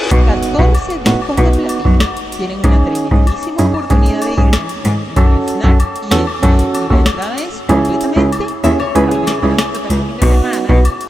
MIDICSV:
0, 0, Header, 1, 7, 480
1, 0, Start_track
1, 0, Tempo, 631579
1, 86, Time_signature, 4, 2, 24, 8
1, 8418, End_track
2, 0, Start_track
2, 0, Title_t, "Nylon-string guitar"
2, 0, Program_c, 0, 24
2, 6565, Note_on_c, 0, 76, 81
2, 6679, Note_off_c, 0, 76, 0
2, 6685, Note_on_c, 0, 73, 88
2, 6799, Note_off_c, 0, 73, 0
2, 6806, Note_on_c, 0, 71, 83
2, 6920, Note_off_c, 0, 71, 0
2, 6925, Note_on_c, 0, 68, 84
2, 7615, Note_off_c, 0, 68, 0
2, 8418, End_track
3, 0, Start_track
3, 0, Title_t, "Synth stab"
3, 0, Program_c, 1, 62
3, 84, Note_on_c, 1, 59, 99
3, 86, Note_on_c, 1, 63, 83
3, 88, Note_on_c, 1, 66, 105
3, 416, Note_off_c, 1, 59, 0
3, 417, Note_off_c, 1, 63, 0
3, 418, Note_off_c, 1, 66, 0
3, 445, Note_on_c, 1, 59, 76
3, 447, Note_on_c, 1, 63, 69
3, 449, Note_on_c, 1, 66, 84
3, 558, Note_off_c, 1, 59, 0
3, 559, Note_off_c, 1, 63, 0
3, 560, Note_off_c, 1, 66, 0
3, 804, Note_on_c, 1, 59, 75
3, 807, Note_on_c, 1, 63, 73
3, 810, Note_on_c, 1, 66, 90
3, 917, Note_off_c, 1, 59, 0
3, 919, Note_off_c, 1, 63, 0
3, 920, Note_off_c, 1, 66, 0
3, 1044, Note_on_c, 1, 59, 92
3, 1047, Note_on_c, 1, 63, 86
3, 1049, Note_on_c, 1, 66, 102
3, 1376, Note_off_c, 1, 59, 0
3, 1377, Note_off_c, 1, 63, 0
3, 1379, Note_off_c, 1, 66, 0
3, 1406, Note_on_c, 1, 59, 79
3, 1408, Note_on_c, 1, 63, 70
3, 1410, Note_on_c, 1, 66, 85
3, 1518, Note_off_c, 1, 59, 0
3, 1519, Note_off_c, 1, 63, 0
3, 1520, Note_off_c, 1, 66, 0
3, 2005, Note_on_c, 1, 61, 99
3, 2007, Note_on_c, 1, 63, 86
3, 2010, Note_on_c, 1, 68, 102
3, 2337, Note_off_c, 1, 61, 0
3, 2338, Note_off_c, 1, 63, 0
3, 2339, Note_off_c, 1, 68, 0
3, 2365, Note_on_c, 1, 61, 80
3, 2367, Note_on_c, 1, 63, 71
3, 2370, Note_on_c, 1, 68, 87
3, 2478, Note_off_c, 1, 61, 0
3, 2479, Note_off_c, 1, 63, 0
3, 2480, Note_off_c, 1, 68, 0
3, 2724, Note_on_c, 1, 61, 83
3, 2726, Note_on_c, 1, 63, 73
3, 2729, Note_on_c, 1, 68, 86
3, 2837, Note_off_c, 1, 61, 0
3, 2838, Note_off_c, 1, 63, 0
3, 2840, Note_off_c, 1, 68, 0
3, 2964, Note_on_c, 1, 61, 94
3, 2965, Note_on_c, 1, 63, 91
3, 2968, Note_on_c, 1, 68, 106
3, 3296, Note_off_c, 1, 61, 0
3, 3296, Note_off_c, 1, 63, 0
3, 3298, Note_off_c, 1, 68, 0
3, 3324, Note_on_c, 1, 61, 76
3, 3326, Note_on_c, 1, 63, 71
3, 3328, Note_on_c, 1, 68, 87
3, 3437, Note_off_c, 1, 61, 0
3, 3438, Note_off_c, 1, 63, 0
3, 3439, Note_off_c, 1, 68, 0
3, 3924, Note_on_c, 1, 61, 94
3, 3927, Note_on_c, 1, 66, 85
3, 3928, Note_on_c, 1, 69, 103
3, 4256, Note_off_c, 1, 61, 0
3, 4257, Note_off_c, 1, 66, 0
3, 4258, Note_off_c, 1, 69, 0
3, 4283, Note_on_c, 1, 61, 78
3, 4285, Note_on_c, 1, 66, 71
3, 4287, Note_on_c, 1, 69, 85
3, 4397, Note_off_c, 1, 61, 0
3, 4398, Note_off_c, 1, 66, 0
3, 4399, Note_off_c, 1, 69, 0
3, 4644, Note_on_c, 1, 61, 78
3, 4646, Note_on_c, 1, 66, 72
3, 4648, Note_on_c, 1, 69, 88
3, 4757, Note_off_c, 1, 61, 0
3, 4758, Note_off_c, 1, 66, 0
3, 4759, Note_off_c, 1, 69, 0
3, 4883, Note_on_c, 1, 61, 93
3, 4886, Note_on_c, 1, 66, 88
3, 4888, Note_on_c, 1, 69, 105
3, 5215, Note_off_c, 1, 61, 0
3, 5217, Note_off_c, 1, 66, 0
3, 5218, Note_off_c, 1, 69, 0
3, 5244, Note_on_c, 1, 61, 79
3, 5245, Note_on_c, 1, 66, 70
3, 5248, Note_on_c, 1, 69, 85
3, 5357, Note_off_c, 1, 61, 0
3, 5358, Note_off_c, 1, 66, 0
3, 5359, Note_off_c, 1, 69, 0
3, 5845, Note_on_c, 1, 61, 92
3, 5847, Note_on_c, 1, 64, 89
3, 5850, Note_on_c, 1, 68, 105
3, 6176, Note_off_c, 1, 61, 0
3, 6178, Note_off_c, 1, 64, 0
3, 6179, Note_off_c, 1, 68, 0
3, 6205, Note_on_c, 1, 61, 81
3, 6208, Note_on_c, 1, 64, 72
3, 6209, Note_on_c, 1, 68, 88
3, 6318, Note_off_c, 1, 61, 0
3, 6319, Note_off_c, 1, 64, 0
3, 6320, Note_off_c, 1, 68, 0
3, 6564, Note_on_c, 1, 61, 80
3, 6566, Note_on_c, 1, 64, 76
3, 6569, Note_on_c, 1, 68, 88
3, 6677, Note_off_c, 1, 61, 0
3, 6678, Note_off_c, 1, 64, 0
3, 6680, Note_off_c, 1, 68, 0
3, 6803, Note_on_c, 1, 61, 93
3, 6806, Note_on_c, 1, 64, 87
3, 6808, Note_on_c, 1, 68, 107
3, 7136, Note_off_c, 1, 61, 0
3, 7137, Note_off_c, 1, 64, 0
3, 7138, Note_off_c, 1, 68, 0
3, 7165, Note_on_c, 1, 61, 75
3, 7166, Note_on_c, 1, 64, 72
3, 7169, Note_on_c, 1, 68, 83
3, 7278, Note_off_c, 1, 61, 0
3, 7278, Note_off_c, 1, 64, 0
3, 7280, Note_off_c, 1, 68, 0
3, 7766, Note_on_c, 1, 59, 97
3, 7768, Note_on_c, 1, 63, 87
3, 7770, Note_on_c, 1, 66, 109
3, 8097, Note_off_c, 1, 59, 0
3, 8098, Note_off_c, 1, 63, 0
3, 8099, Note_off_c, 1, 66, 0
3, 8123, Note_on_c, 1, 59, 76
3, 8126, Note_on_c, 1, 63, 70
3, 8128, Note_on_c, 1, 66, 86
3, 8237, Note_off_c, 1, 59, 0
3, 8238, Note_off_c, 1, 63, 0
3, 8239, Note_off_c, 1, 66, 0
3, 8418, End_track
4, 0, Start_track
4, 0, Title_t, "Cello"
4, 0, Program_c, 2, 42
4, 86, Note_on_c, 2, 47, 98
4, 147, Note_off_c, 2, 47, 0
4, 447, Note_on_c, 2, 47, 97
4, 508, Note_off_c, 2, 47, 0
4, 805, Note_on_c, 2, 45, 87
4, 866, Note_off_c, 2, 45, 0
4, 1048, Note_on_c, 2, 47, 103
4, 1109, Note_off_c, 2, 47, 0
4, 1407, Note_on_c, 2, 42, 85
4, 1468, Note_off_c, 2, 42, 0
4, 2005, Note_on_c, 2, 44, 104
4, 2066, Note_off_c, 2, 44, 0
4, 2366, Note_on_c, 2, 44, 101
4, 2426, Note_off_c, 2, 44, 0
4, 2725, Note_on_c, 2, 42, 92
4, 2786, Note_off_c, 2, 42, 0
4, 2968, Note_on_c, 2, 44, 93
4, 3028, Note_off_c, 2, 44, 0
4, 3326, Note_on_c, 2, 44, 88
4, 3387, Note_off_c, 2, 44, 0
4, 3686, Note_on_c, 2, 44, 97
4, 3747, Note_off_c, 2, 44, 0
4, 3925, Note_on_c, 2, 42, 108
4, 3986, Note_off_c, 2, 42, 0
4, 4286, Note_on_c, 2, 42, 97
4, 4347, Note_off_c, 2, 42, 0
4, 4645, Note_on_c, 2, 40, 88
4, 4706, Note_off_c, 2, 40, 0
4, 4888, Note_on_c, 2, 42, 112
4, 4949, Note_off_c, 2, 42, 0
4, 5248, Note_on_c, 2, 39, 92
4, 5308, Note_off_c, 2, 39, 0
4, 5845, Note_on_c, 2, 37, 103
4, 5906, Note_off_c, 2, 37, 0
4, 6206, Note_on_c, 2, 37, 105
4, 6267, Note_off_c, 2, 37, 0
4, 6566, Note_on_c, 2, 39, 97
4, 6627, Note_off_c, 2, 39, 0
4, 6806, Note_on_c, 2, 37, 100
4, 6867, Note_off_c, 2, 37, 0
4, 7166, Note_on_c, 2, 37, 88
4, 7227, Note_off_c, 2, 37, 0
4, 7526, Note_on_c, 2, 37, 87
4, 7587, Note_off_c, 2, 37, 0
4, 7766, Note_on_c, 2, 47, 102
4, 7827, Note_off_c, 2, 47, 0
4, 8126, Note_on_c, 2, 47, 104
4, 8187, Note_off_c, 2, 47, 0
4, 8418, End_track
5, 0, Start_track
5, 0, Title_t, "Impact"
5, 0, Program_c, 3, 103
5, 85, Note_on_c, 3, 60, 85
5, 2005, Note_off_c, 3, 60, 0
5, 8418, End_track
6, 0, Start_track
6, 0, Title_t, "Reverse cymbal"
6, 0, Program_c, 4, 119
6, 0, Note_on_c, 4, 60, 81
6, 85, Note_off_c, 4, 60, 0
6, 8418, End_track
7, 0, Start_track
7, 0, Title_t, "Drums"
7, 85, Note_on_c, 9, 42, 71
7, 85, Note_on_c, 9, 76, 68
7, 86, Note_on_c, 9, 36, 111
7, 161, Note_off_c, 9, 42, 0
7, 161, Note_off_c, 9, 76, 0
7, 162, Note_off_c, 9, 36, 0
7, 324, Note_on_c, 9, 42, 74
7, 327, Note_on_c, 9, 69, 65
7, 400, Note_off_c, 9, 42, 0
7, 403, Note_off_c, 9, 69, 0
7, 446, Note_on_c, 9, 36, 98
7, 522, Note_off_c, 9, 36, 0
7, 566, Note_on_c, 9, 76, 78
7, 567, Note_on_c, 9, 42, 63
7, 642, Note_off_c, 9, 76, 0
7, 643, Note_off_c, 9, 42, 0
7, 686, Note_on_c, 9, 42, 47
7, 762, Note_off_c, 9, 42, 0
7, 805, Note_on_c, 9, 37, 90
7, 805, Note_on_c, 9, 38, 111
7, 805, Note_on_c, 9, 69, 83
7, 806, Note_on_c, 9, 42, 69
7, 881, Note_off_c, 9, 37, 0
7, 881, Note_off_c, 9, 38, 0
7, 881, Note_off_c, 9, 69, 0
7, 882, Note_off_c, 9, 42, 0
7, 924, Note_on_c, 9, 76, 76
7, 1000, Note_off_c, 9, 76, 0
7, 1045, Note_on_c, 9, 42, 77
7, 1048, Note_on_c, 9, 36, 92
7, 1121, Note_off_c, 9, 42, 0
7, 1124, Note_off_c, 9, 36, 0
7, 1165, Note_on_c, 9, 42, 53
7, 1241, Note_off_c, 9, 42, 0
7, 1285, Note_on_c, 9, 42, 69
7, 1285, Note_on_c, 9, 69, 77
7, 1285, Note_on_c, 9, 76, 77
7, 1361, Note_off_c, 9, 42, 0
7, 1361, Note_off_c, 9, 69, 0
7, 1361, Note_off_c, 9, 76, 0
7, 1407, Note_on_c, 9, 36, 86
7, 1483, Note_off_c, 9, 36, 0
7, 1522, Note_on_c, 9, 38, 124
7, 1523, Note_on_c, 9, 37, 97
7, 1525, Note_on_c, 9, 42, 73
7, 1525, Note_on_c, 9, 76, 78
7, 1598, Note_off_c, 9, 38, 0
7, 1599, Note_off_c, 9, 37, 0
7, 1601, Note_off_c, 9, 42, 0
7, 1601, Note_off_c, 9, 76, 0
7, 1647, Note_on_c, 9, 42, 56
7, 1723, Note_off_c, 9, 42, 0
7, 1765, Note_on_c, 9, 42, 74
7, 1766, Note_on_c, 9, 69, 74
7, 1841, Note_off_c, 9, 42, 0
7, 1842, Note_off_c, 9, 69, 0
7, 2004, Note_on_c, 9, 42, 75
7, 2006, Note_on_c, 9, 36, 121
7, 2006, Note_on_c, 9, 76, 73
7, 2080, Note_off_c, 9, 42, 0
7, 2082, Note_off_c, 9, 36, 0
7, 2082, Note_off_c, 9, 76, 0
7, 2243, Note_on_c, 9, 42, 80
7, 2246, Note_on_c, 9, 69, 67
7, 2319, Note_off_c, 9, 42, 0
7, 2322, Note_off_c, 9, 69, 0
7, 2366, Note_on_c, 9, 36, 99
7, 2442, Note_off_c, 9, 36, 0
7, 2484, Note_on_c, 9, 76, 79
7, 2486, Note_on_c, 9, 42, 63
7, 2560, Note_off_c, 9, 76, 0
7, 2562, Note_off_c, 9, 42, 0
7, 2605, Note_on_c, 9, 42, 45
7, 2681, Note_off_c, 9, 42, 0
7, 2724, Note_on_c, 9, 69, 82
7, 2726, Note_on_c, 9, 42, 68
7, 2800, Note_off_c, 9, 69, 0
7, 2802, Note_off_c, 9, 42, 0
7, 2843, Note_on_c, 9, 76, 78
7, 2919, Note_off_c, 9, 76, 0
7, 2965, Note_on_c, 9, 42, 79
7, 2967, Note_on_c, 9, 36, 98
7, 3041, Note_off_c, 9, 42, 0
7, 3043, Note_off_c, 9, 36, 0
7, 3086, Note_on_c, 9, 42, 54
7, 3162, Note_off_c, 9, 42, 0
7, 3204, Note_on_c, 9, 69, 80
7, 3204, Note_on_c, 9, 76, 75
7, 3205, Note_on_c, 9, 42, 74
7, 3280, Note_off_c, 9, 69, 0
7, 3280, Note_off_c, 9, 76, 0
7, 3281, Note_off_c, 9, 42, 0
7, 3327, Note_on_c, 9, 36, 87
7, 3403, Note_off_c, 9, 36, 0
7, 3442, Note_on_c, 9, 37, 99
7, 3442, Note_on_c, 9, 38, 125
7, 3444, Note_on_c, 9, 42, 78
7, 3444, Note_on_c, 9, 76, 76
7, 3518, Note_off_c, 9, 37, 0
7, 3518, Note_off_c, 9, 38, 0
7, 3520, Note_off_c, 9, 42, 0
7, 3520, Note_off_c, 9, 76, 0
7, 3566, Note_on_c, 9, 42, 55
7, 3642, Note_off_c, 9, 42, 0
7, 3684, Note_on_c, 9, 69, 71
7, 3685, Note_on_c, 9, 42, 76
7, 3760, Note_off_c, 9, 69, 0
7, 3761, Note_off_c, 9, 42, 0
7, 3924, Note_on_c, 9, 42, 75
7, 3925, Note_on_c, 9, 36, 124
7, 3925, Note_on_c, 9, 76, 70
7, 4000, Note_off_c, 9, 42, 0
7, 4001, Note_off_c, 9, 36, 0
7, 4001, Note_off_c, 9, 76, 0
7, 4163, Note_on_c, 9, 42, 81
7, 4166, Note_on_c, 9, 69, 69
7, 4239, Note_off_c, 9, 42, 0
7, 4242, Note_off_c, 9, 69, 0
7, 4286, Note_on_c, 9, 36, 98
7, 4362, Note_off_c, 9, 36, 0
7, 4406, Note_on_c, 9, 76, 78
7, 4407, Note_on_c, 9, 42, 64
7, 4482, Note_off_c, 9, 76, 0
7, 4483, Note_off_c, 9, 42, 0
7, 4527, Note_on_c, 9, 42, 47
7, 4603, Note_off_c, 9, 42, 0
7, 4645, Note_on_c, 9, 69, 83
7, 4647, Note_on_c, 9, 37, 88
7, 4647, Note_on_c, 9, 38, 117
7, 4648, Note_on_c, 9, 42, 67
7, 4721, Note_off_c, 9, 69, 0
7, 4723, Note_off_c, 9, 37, 0
7, 4723, Note_off_c, 9, 38, 0
7, 4724, Note_off_c, 9, 42, 0
7, 4765, Note_on_c, 9, 76, 81
7, 4841, Note_off_c, 9, 76, 0
7, 4887, Note_on_c, 9, 42, 77
7, 4889, Note_on_c, 9, 36, 95
7, 4963, Note_off_c, 9, 42, 0
7, 4965, Note_off_c, 9, 36, 0
7, 5008, Note_on_c, 9, 42, 56
7, 5084, Note_off_c, 9, 42, 0
7, 5126, Note_on_c, 9, 69, 75
7, 5126, Note_on_c, 9, 76, 77
7, 5127, Note_on_c, 9, 42, 72
7, 5202, Note_off_c, 9, 69, 0
7, 5202, Note_off_c, 9, 76, 0
7, 5203, Note_off_c, 9, 42, 0
7, 5248, Note_on_c, 9, 36, 83
7, 5324, Note_off_c, 9, 36, 0
7, 5364, Note_on_c, 9, 37, 97
7, 5364, Note_on_c, 9, 38, 120
7, 5366, Note_on_c, 9, 42, 76
7, 5366, Note_on_c, 9, 76, 77
7, 5440, Note_off_c, 9, 37, 0
7, 5440, Note_off_c, 9, 38, 0
7, 5442, Note_off_c, 9, 42, 0
7, 5442, Note_off_c, 9, 76, 0
7, 5488, Note_on_c, 9, 42, 57
7, 5564, Note_off_c, 9, 42, 0
7, 5605, Note_on_c, 9, 69, 75
7, 5608, Note_on_c, 9, 42, 76
7, 5681, Note_off_c, 9, 69, 0
7, 5684, Note_off_c, 9, 42, 0
7, 5846, Note_on_c, 9, 42, 76
7, 5846, Note_on_c, 9, 76, 69
7, 5922, Note_off_c, 9, 42, 0
7, 5922, Note_off_c, 9, 76, 0
7, 5965, Note_on_c, 9, 42, 50
7, 6041, Note_off_c, 9, 42, 0
7, 6085, Note_on_c, 9, 42, 78
7, 6086, Note_on_c, 9, 69, 69
7, 6161, Note_off_c, 9, 42, 0
7, 6162, Note_off_c, 9, 69, 0
7, 6326, Note_on_c, 9, 76, 79
7, 6327, Note_on_c, 9, 42, 63
7, 6402, Note_off_c, 9, 76, 0
7, 6403, Note_off_c, 9, 42, 0
7, 6447, Note_on_c, 9, 42, 46
7, 6523, Note_off_c, 9, 42, 0
7, 6565, Note_on_c, 9, 69, 82
7, 6569, Note_on_c, 9, 42, 72
7, 6641, Note_off_c, 9, 69, 0
7, 6645, Note_off_c, 9, 42, 0
7, 6685, Note_on_c, 9, 76, 81
7, 6761, Note_off_c, 9, 76, 0
7, 6806, Note_on_c, 9, 42, 81
7, 6882, Note_off_c, 9, 42, 0
7, 6927, Note_on_c, 9, 42, 57
7, 7003, Note_off_c, 9, 42, 0
7, 7044, Note_on_c, 9, 69, 80
7, 7044, Note_on_c, 9, 76, 81
7, 7047, Note_on_c, 9, 42, 74
7, 7049, Note_on_c, 9, 38, 62
7, 7120, Note_off_c, 9, 69, 0
7, 7120, Note_off_c, 9, 76, 0
7, 7123, Note_off_c, 9, 42, 0
7, 7125, Note_off_c, 9, 38, 0
7, 7283, Note_on_c, 9, 76, 76
7, 7284, Note_on_c, 9, 37, 104
7, 7284, Note_on_c, 9, 38, 123
7, 7286, Note_on_c, 9, 42, 77
7, 7359, Note_off_c, 9, 76, 0
7, 7360, Note_off_c, 9, 37, 0
7, 7360, Note_off_c, 9, 38, 0
7, 7362, Note_off_c, 9, 42, 0
7, 7407, Note_on_c, 9, 42, 60
7, 7483, Note_off_c, 9, 42, 0
7, 7525, Note_on_c, 9, 69, 77
7, 7526, Note_on_c, 9, 42, 73
7, 7601, Note_off_c, 9, 69, 0
7, 7602, Note_off_c, 9, 42, 0
7, 7765, Note_on_c, 9, 42, 79
7, 7765, Note_on_c, 9, 49, 99
7, 7765, Note_on_c, 9, 76, 72
7, 7766, Note_on_c, 9, 36, 119
7, 7841, Note_off_c, 9, 42, 0
7, 7841, Note_off_c, 9, 49, 0
7, 7841, Note_off_c, 9, 76, 0
7, 7842, Note_off_c, 9, 36, 0
7, 8004, Note_on_c, 9, 42, 83
7, 8006, Note_on_c, 9, 69, 68
7, 8080, Note_off_c, 9, 42, 0
7, 8082, Note_off_c, 9, 69, 0
7, 8126, Note_on_c, 9, 36, 99
7, 8202, Note_off_c, 9, 36, 0
7, 8245, Note_on_c, 9, 76, 84
7, 8246, Note_on_c, 9, 42, 66
7, 8321, Note_off_c, 9, 76, 0
7, 8322, Note_off_c, 9, 42, 0
7, 8365, Note_on_c, 9, 42, 48
7, 8418, Note_off_c, 9, 42, 0
7, 8418, End_track
0, 0, End_of_file